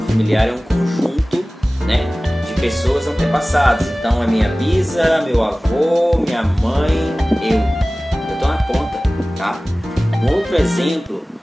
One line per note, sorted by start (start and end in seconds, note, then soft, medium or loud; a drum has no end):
0.00 0.32 F3 medium
0.00 0.33 A#3 medium
0.00 0.32 D#4 medium
0.00 0.32 F4 medium
0.08 0.37 A2 medium
0.08 snare loud
0.08 closed hi-hat medium
0.25 closed hi-hat soft
0.39 0.48 D#4 soft
0.39 0.47 A4 soft
0.39 kick medium
0.39 snare soft
0.39 closed hi-hat medium
0.56 muted upright bass stroke soft
0.56 closed hi-hat soft
0.70 0.99 F3 medium
0.70 0.97 F3 medium
0.70 0.97 A#3 medium
0.70 0.97 D#4 medium
0.70 0.97 G4 medium
0.70 kick medium
0.70 closed hi-hat medium
0.87 closed hi-hat soft
1.01 1.09 D#4 soft
1.01 1.09 F4 soft
1.01 closed hi-hat medium
1.19 kick medium
1.19 snare soft
1.19 closed hi-hat soft
1.32 snare loud
1.32 closed hi-hat medium
1.49 closed hi-hat soft
1.63 1.92 C2 medium
1.63 kick medium
1.63 open hi-hat medium
1.80 1.92 F3 medium
1.80 1.92 A#3 medium
1.80 1.92 D#4 medium
1.80 1.92 F4 medium
1.80 closed hi-hat soft
1.94 2.10 E2 medium
1.94 2.34 E3 loud
1.94 2.34 A3 loud
1.94 2.34 D4 loud
1.94 2.34 F#4 loud
1.94 kick loud
1.94 closed hi-hat medium
2.12 snare soft
2.12 closed hi-hat soft
2.24 2.41 E2 medium
2.24 2.55 D5 medium
2.24 closed hi-hat medium
2.43 2.81 E3 medium
2.43 2.81 A3 medium
2.43 2.81 D4 medium
2.43 2.81 F#4 medium
2.43 closed hi-hat soft
2.56 2.72 D2 medium
2.56 2.86 C#5 medium
2.56 snare loud
2.56 closed hi-hat medium
2.73 3.14 E2 medium
2.87 2.96 D4 soft
2.87 2.96 F#4 soft
2.87 3.17 B4 medium
2.87 kick medium
2.87 open hi-hat medium
3.04 closed hi-hat soft
3.17 3.33 E3 medium
3.17 3.45 E3 medium
3.17 3.45 A3 medium
3.17 3.45 D4 medium
3.17 3.45 G#4 medium
3.17 4.08 D5 medium
3.17 closed hi-hat medium
3.35 muted upright bass stroke soft
3.35 closed hi-hat soft
3.48 3.64 E2 medium
3.48 3.57 D4 soft
3.48 3.57 F#4 soft
3.48 closed hi-hat medium
3.66 kick medium
3.66 snare soft
3.80 3.95 E2 medium
3.80 snare loud
3.80 closed hi-hat medium
3.97 muted upright bass stroke soft
4.10 4.26 E2 medium
4.10 kick medium
4.10 closed hi-hat medium
4.27 4.39 E3 medium
4.27 4.39 A3 medium
4.27 4.39 D4 medium
4.27 4.39 F#4 medium
4.27 snare soft
4.27 closed hi-hat soft
4.41 4.70 G2 loud
4.41 4.81 F3 loud
4.41 4.81 A3 loud
4.41 4.81 C4 loud
4.41 4.81 G4 loud
4.41 kick medium
4.41 closed hi-hat medium
4.59 closed hi-hat soft
4.72 4.88 G2 medium
4.72 closed hi-hat medium
4.88 5.27 F3 medium
4.88 5.27 A3 medium
4.88 5.27 C4 medium
4.88 5.27 D4 medium
4.88 muted upright bass stroke soft
4.88 closed hi-hat soft
5.03 5.31 C3 medium
5.03 snare loud
5.03 closed hi-hat medium
5.21 closed hi-hat soft
5.34 5.42 C4 soft
5.34 5.42 G4 soft
5.34 kick medium
5.34 closed hi-hat medium
5.50 muted upright bass stroke soft
5.50 closed hi-hat soft
5.64 5.91 F3 medium
5.64 5.94 G3 medium
5.64 5.91 A3 medium
5.64 5.91 C4 medium
5.64 5.91 E4 loud
5.64 kick medium
5.64 closed hi-hat medium
5.82 closed hi-hat soft
5.96 6.04 C4 soft
5.96 6.04 G4 soft
5.96 closed hi-hat medium
6.13 kick medium
6.13 closed hi-hat soft
6.27 snare loud
6.27 closed hi-hat medium
6.44 6.56 F2 medium
6.44 closed hi-hat soft
6.57 6.73 E2 medium
6.57 kick medium
6.57 open hi-hat medium
6.74 6.87 D2 medium
6.74 6.86 F3 medium
6.74 6.87 A3 medium
6.74 6.87 C4 medium
6.74 6.87 G4 medium
6.74 closed hi-hat soft
6.88 7.04 D2 medium
6.88 7.29 E3 loud
6.88 7.29 C4 loud
6.88 7.29 D4 loud
6.88 7.29 G4 loud
6.88 kick loud
6.88 closed hi-hat medium
7.05 snare soft
7.05 closed hi-hat soft
7.19 7.35 D2 medium
7.19 7.50 G5 medium
7.19 closed hi-hat medium
7.36 7.75 E3 medium
7.36 7.75 C4 medium
7.36 7.75 D4 medium
7.36 7.75 G4 medium
7.36 closed hi-hat soft
7.50 7.66 C2 medium
7.50 7.81 F5 medium
7.50 snare loud
7.50 closed hi-hat medium
7.67 8.08 D2 medium
7.81 7.90 D4 soft
7.81 7.90 G4 soft
7.81 8.12 E5 medium
7.81 kick medium
7.81 open hi-hat medium
7.98 snare soft
7.98 closed hi-hat soft
8.11 8.27 D3 medium
8.11 8.39 E3 medium
8.11 8.39 C4 medium
8.11 8.38 D4 medium
8.11 8.39 G4 medium
8.11 9.01 G5 medium
8.11 closed hi-hat medium
8.29 muted upright bass stroke soft
8.29 closed hi-hat soft
8.43 8.58 D2 medium
8.43 closed hi-hat medium
8.60 kick medium
8.73 8.89 D2 loud
8.73 snare loud
8.73 closed hi-hat medium
8.91 muted upright bass stroke soft
8.91 snare soft
9.05 9.33 F2 medium
9.05 9.70 F3 medium
9.05 9.70 A#3 medium
9.05 9.70 D#4 medium
9.05 9.70 G4 medium
9.05 kick loud
9.05 closed hi-hat medium
9.22 closed hi-hat soft
9.36 closed hi-hat medium
9.53 snare soft
9.53 closed hi-hat soft
9.65 9.81 F2 medium
9.65 closed hi-hat medium
9.83 10.21 F3 medium
9.83 10.21 A#3 medium
9.83 10.21 D#4 medium
9.83 10.21 F4 medium
9.83 muted upright bass stroke soft
9.83 closed hi-hat soft
9.96 10.25 A2 medium
9.96 snare loud
9.96 closed hi-hat medium
10.14 10.27 G5 medium
10.14 closed hi-hat soft
10.28 10.36 D#4 soft
10.28 10.36 A4 soft
10.28 10.45 D#5 medium
10.28 kick medium
10.28 closed hi-hat medium
10.44 10.61 C5 medium
10.44 muted upright bass stroke soft
10.44 snare soft
10.44 closed hi-hat soft
10.58 10.87 F3 medium
10.58 10.85 F3 medium
10.58 10.85 A#3 medium
10.58 10.85 D#4 medium
10.58 10.85 G4 medium
10.58 10.76 A#4 medium
10.58 kick medium
10.58 closed hi-hat medium
10.75 10.85 F4 medium
10.75 closed hi-hat soft
10.89 closed hi-hat medium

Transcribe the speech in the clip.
familiar é um conjunto né, de pessoas antepassadas. Então é minha bisa, meu avô, minha mãe, eu. Eu estou na ponta, tá? Um outro exemplo